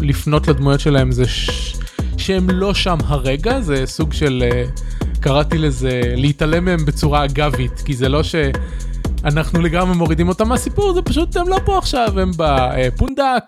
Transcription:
0.11 analog synth bass F2, shaker
0.23 shaker
0.36 analog synth bass C2, shaker
0.48 kick, cross-stick, closed hi-hat, shaker
0.61 analog synth bass F1, shaker
0.73 shaker
0.87 shaker
0.98 analog synth bass F1, kick, closed hi-hat, shaker
1.12 closed hi-hat, shaker
1.24 shaker
1.37 analog synth bass F1, shaker
1.48 kick, cross-stick, closed hi-hat, shaker
1.62 shaker
1.74 analog synth bass F1, shaker
1.87 closed hi-hat, shaker
1.99 kick, closed hi-hat, shaker
2.12 analog synth bass F2, shaker
2.25 shaker
2.37 analog synth bass C2, shaker
2.49 kick, cross-stick, closed hi-hat, shaker
2.62 analog synth bass F1, shaker
2.75 shaker
2.88 shaker
3.00 analog synth bass D#1, kick, closed hi-hat, shaker
3.13 closed hi-hat, shaker
3.25 shaker
3.38 analog synth bass D#1, shaker
3.50 kick, cross-stick, closed hi-hat, shaker
3.64 shaker
3.75 analog synth bass D#1, shaker
3.89 closed hi-hat, shaker
4.00 kick, closed hi-hat, shaker
4.14 analog synth bass D#2, shaker
4.26 shaker
4.39 analog synth bass A#1, shaker
4.51 kick, cross-stick, closed hi-hat, shaker
4.64 analog synth bass D#1, shaker
4.77 shaker
4.90 shaker
5.01 analog synth bass G#1, kick, closed hi-hat, shaker
5.15 closed hi-hat, shaker
5.27 shaker
5.40 analog synth bass G#1, shaker
5.52 kick, cross-stick, closed hi-hat, shaker
5.66 shaker
5.77 analog synth bass G#1, shaker
5.91 closed hi-hat, shaker
6.02 kick, closed hi-hat, shaker
6.15 analog synth bass G#2, shaker
6.28 shaker
6.40 analog synth bass D#1, closed hi-hat, shaker
6.52 kick, cross-stick, closed hi-hat, shaker
6.66 analog synth bass G#1, shaker
6.79 shaker
6.92 shaker
7.03 analog synth bass F1, kick, closed hi-hat, shaker
7.17 closed hi-hat, shaker
7.29 shaker
7.41 analog synth bass F1, shaker
7.53 kick, cross-stick, closed hi-hat, shaker
7.68 shaker
7.78 analog synth bass F1, shaker
7.92 closed hi-hat, shaker
8.04 kick, closed hi-hat, shaker
8.17 analog synth bass F2, shaker
8.29 shaker
8.43 analog synth bass C2, shaker
8.54 kick, cross-stick, closed hi-hat, shaker
8.68 analog synth bass F1, shaker
8.80 shaker
8.93 shaker
9.05 analog synth bass F1, kick, closed hi-hat, shaker
9.18 closed hi-hat, shaker
9.30 shaker
9.43 analog synth bass F1, shaker
9.55 kick, cross-stick, closed hi-hat, shaker
9.69 shaker
9.80 analog synth bass F1, shaker
9.94 closed hi-hat, shaker
10.05 kick, closed hi-hat, shaker
10.19 analog synth bass F2, shaker
10.31 shaker
10.44 analog synth bass C2, shaker
10.56 kick, cross-stick, closed hi-hat, shaker
10.69 analog synth bass F1, shaker
10.81 shaker
10.95 shaker
11.06 analog synth bass D#1, kick, closed hi-hat, shaker
11.20 closed hi-hat, shaker
11.32 shaker
11.45 analog synth bass D#1, shaker
11.57 kick, cross-stick, closed hi-hat, shaker
11.71 shaker
11.82 analog synth bass D#1, shaker
11.95 closed hi-hat, shaker
12.07 kick, closed hi-hat, shaker
12.20 analog synth bass D#2, shaker
12.33 shaker
12.46 analog synth bass A#1, shaker
12.57 kick, cross-stick, closed hi-hat, shaker
12.71 analog synth bass D#1, shaker
12.83 shaker
12.97 shaker

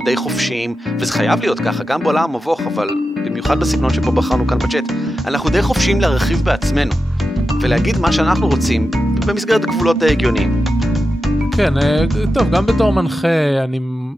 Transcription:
0.01 marimba A#3
0.28 fm electric piano C3 G3 A#3 D4 D#4
0.85 fm electric piano A#2 F3 G#3 C4 D4
1.14 fm electric piano A#2 F3 G#3 C4 D4, marimba A#3
1.59 fm electric piano A#2 F3 G#3 C4 D4
2.01 fm electric piano F3 G3 B3 D4
2.58 fm electric piano F3 G3 B3 D4
2.89 marimba D4
3.16 fm electric piano F3 G3 B3 D4
3.45 fingered electric bass C2, fm electric piano D#3 G3 A#3 D5, marimba D#4, cajon bass, cajon slap, low conga
3.61 cajon slap, high conga
3.74 cajon slap
3.89 fingered electric bass D#2, fm electric piano D#3 G3 A#3 D4, cajon bass, cajon slap, high conga
4.03 marimba C4, cajon bass
4.19 cajon slap
4.31 fingered electric bass C2, fm electric piano D#3 G3 A#3 D4, cajon slap
4.47 cajon slap
4.60 marimba A#3, cajon bass
4.76 cajon slap
4.89 fm electric piano D#3 G3 A#3 D4, cajon slap
5.05 cajon slap, high conga
5.18 cajon bass
5.34 cajon slap, high conga
5.47 fingered electric bass A#1, fm electric piano F3 G#3 C4 D4, cajon slap, high conga, low conga
5.63 cajon bass
5.76 fingered electric bass A#1, fm electric piano F3 G#3 C4 D4, marimba A#3, cajon bass, cajon slap, low conga
5.92 cajon slap, high conga
6.05 cajon slap
6.20 fingered electric bass G#1, fm electric piano F3 G#3 C4 D4, cajon bass, cajon slap, high conga
6.34 cajon bass
6.49 cajon slap
6.62 fingered electric bass G1, fm electric piano F3 G3 B3 D4, cajon slap
6.78 cajon slap
6.91 fingered electric bass F1, cajon bass
7.07 cajon slap
7.20 fm electric piano F3 G3 B3 D4, cajon slap
7.36 fingered electric bass G1, cajon slap, high conga
7.49 fingered electric bass G1, marimba D4, cajon bass
7.65 cajon slap, high conga
7.78 fingered electric bass B1, fm electric piano F3 G3 B3 D4, cajon slap, high conga, low conga
7.94 cajon bass
8.06 fingered electric bass C2, fm electric piano D#3 G3 A#3 D4, marimba D#4, cajon bass, cajon slap, low conga
8.22 cajon slap, high conga
8.35 marimba C4, cajon slap
8.51 fingered electric bass D#2, fm electric piano D#3 G3 A#3 D4, cajon bass, cajon slap, high conga
8.64 cajon bass
8.80 cajon slap
8.93 fingered electric bass C2, fm electric piano D#3 G3 A#3 D4, marimba A#3, cajon slap
9.09 cajon slap
9.22 cajon bass
9.38 cajon slap
9.51 fm electric piano D#3 G3 A#3 D4, cajon slap
9.67 marimba A#3, cajon slap, high conga
9.80 cajon bass
9.96 cajon slap, high conga
10.08 fingered electric bass A#1, fm electric piano F3 G#3 C4 D4, cajon slap, high conga, low conga
10.24 marimba C4, cajon bass
10.37 fingered electric bass A#1, fm electric piano F3 G#3 C4 D4, marimba A#3, cajon bass, cajon slap, low conga
10.53 cajon slap, high conga
10.66 marimba A#3, cajon bass, cajon slap
10.82 fingered electric bass G#1, fm electric piano F3 G#3 C4 D4, cajon bass, cajon slap, high conga
10.95 cajon bass
11.11 cajon slap
11.24 fingered electric bass G1, fm electric piano F3 G3 B3 D4, marimba D4, cajon slap
11.39 marimba B3, cajon slap
11.53 fingered electric bass F1, cajon bass
11.69 cajon slap
11.81 fm electric piano F3 G3 B3 D4, cajon slap
11.98 fingered electric bass G1, cajon slap, high conga
12.10 fingered electric bass G1, cajon bass
12.26 cajon slap, high conga
12.39 fingered electric bass B1, fm electric piano F3 G3 B3 D4, cajon slap, high conga, low conga
12.55 cajon bass, cajon slap
12.68 fingered electric bass C2, fm electric piano D#3 G3 A#3 D4, marimba C4, cajon bass, high conga

